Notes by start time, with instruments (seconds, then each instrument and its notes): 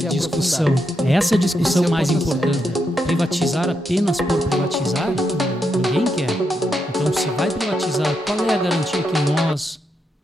0.00 synth arpeggio sound F3, closed hi-hat
0.11 synth stab F3 C4 G#4, synth arpeggio sound F4, closed hi-hat
0.22 synth arpeggio sound F3
0.33 synth stab F3 C4 G#4, synth arpeggio sound C4, open hi-hat
0.45 closed hi-hat
0.55 closed hi-hat
0.66 synth arpeggio sound F3, synth stab F3 C4 G#4, cross-stick
0.77 synth arpeggio sound F4, open hi-hat
0.88 synth arpeggio sound F3, closed hi-hat
0.99 synth stab F3 C4 G#4, synth arpeggio sound C4, closed hi-hat
1.21 cross-stick, open hi-hat
1.33 synth arpeggio sound F3, synth stab F3 C4 G#4, cross-stick, closed hi-hat
1.43 synth arpeggio sound F4, closed hi-hat
1.55 synth arpeggio sound F3
1.65 synth stab F3 C4 G#4, synth arpeggio sound C4, open hi-hat
1.77 closed hi-hat
1.87 synth stab F3 C4 G#4, closed hi-hat
1.99 synth arpeggio sound F3
2.09 synth stab F3 C4 G#4, synth arpeggio sound F4, open hi-hat
2.21 synth arpeggio sound F3, closed hi-hat
2.31 synth arpeggio sound C4, closed hi-hat
2.43 synth stab F3 C4 G#4, cross-stick
2.53 open hi-hat
2.65 synth arpeggio sound F3, closed hi-hat
2.75 synth stab F3 C4 G#4, synth arpeggio sound F4, closed hi-hat
2.87 synth arpeggio sound F3
2.97 synth arpeggio sound C4, cross-stick, open hi-hat
3.09 synth stab F3 C4 G#4, cross-stick, closed hi-hat
3.19 closed hi-hat
3.31 synth arpeggio sound F3
3.41 synth stab F3 C4 G#4, synth arpeggio sound F4, open hi-hat
3.53 synth arpeggio sound F3, closed hi-hat
3.63 synth stab F3 C4 G#4, synth arpeggio sound C4, closed hi-hat
3.86 open hi-hat
3.97 synth arpeggio sound F3, closed hi-hat
4.08 synth arpeggio sound F4, closed hi-hat
4.19 synth stab F3 C4 G#4, synth arpeggio sound F3, cross-stick
4.30 synth stab F3 C4 G#4, synth arpeggio sound C4, open hi-hat
4.41 closed hi-hat
4.52 synth stab F#3 C#4 A4, synth arpeggio sound F#4, snare, closed hi-hat
4.64 synth arpeggio sound F#3
4.74 synth arpeggio sound C#4, open hi-hat
4.85 synth stab F#3 C#4 A4, closed hi-hat
4.96 snare, closed hi-hat
5.08 synth arpeggio sound F#3
5.18 synth stab F#3 C#4 A4, synth arpeggio sound F#4, open hi-hat
5.29 synth arpeggio sound F#3, closed hi-hat
5.40 synth stab F#3 C#4 A4, synth arpeggio sound C#4, snare, closed hi-hat
5.62 synth stab F#3 C#4 A4, open hi-hat
5.74 synth arpeggio sound F#3, closed hi-hat
5.84 synth arpeggio sound F#4, snare, closed hi-hat
5.96 synth stab F#3 C#4 A4, synth arpeggio sound F#3
6.06 synth arpeggio sound C#4, open hi-hat
6.18 closed hi-hat
6.28 synth stab F#3 C#4 A4, snare, closed hi-hat
6.40 synth arpeggio sound F#3
6.50 synth arpeggio sound F#4, open hi-hat
6.62 synth arpeggio sound F#3, synth stab F#3 C#4 A4, closed hi-hat
6.72 synth arpeggio sound C#4, snare, closed hi-hat
6.94 synth stab F#3 C#4 A4, open hi-hat
7.06 synth arpeggio sound F#3, closed hi-hat
7.16 synth stab F#3 C#4 A4, synth arpeggio sound F#4, snare, closed hi-hat
7.28 synth arpeggio sound F#3
7.38 synth stab F#3 C#4 A4, synth arpeggio sound C#4, open hi-hat
7.50 closed hi-hat
7.61 snare, closed hi-hat
7.72 synth arpeggio sound F#3, synth stab F#3 C#4 A4
7.83 synth arpeggio sound F#4, open hi-hat
7.94 synth arpeggio sound F#3, closed hi-hat
8.05 synth stab F#3 C#4 A4, synth arpeggio sound C#4, snare, closed hi-hat
8.27 snare, open hi-hat
8.38 synth arpeggio sound F#3, synth stab F#3 C#4 A4, closed hi-hat
8.49 synth arpeggio sound F#4, snare, closed hi-hat
8.61 synth arpeggio sound F#3
8.71 synth stab F#3 C#4 A4, synth arpeggio sound C#4, snare, open hi-hat
8.83 closed hi-hat
8.93 synth stab F#3 C#4 A4, snare, closed hi-hat
9.05 synth arpeggio sound F#3
9.15 synth stab F#3 C#4 A4, synth arpeggio sound F#4, snare, open hi-hat
9.27 synth arpeggio sound F#3, closed hi-hat
9.37 synth arpeggio sound C#4, snare, closed hi-hat
9.49 synth stab F#3 C#4 A4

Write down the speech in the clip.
ser a discussão. aprofundada. Essa é a discussão é mais importante. Sério, né? Privatizar apenas por privatizar, uhum. ninguém quer. Uhum. Então, se vai privatizar, qual é a garantia que nós,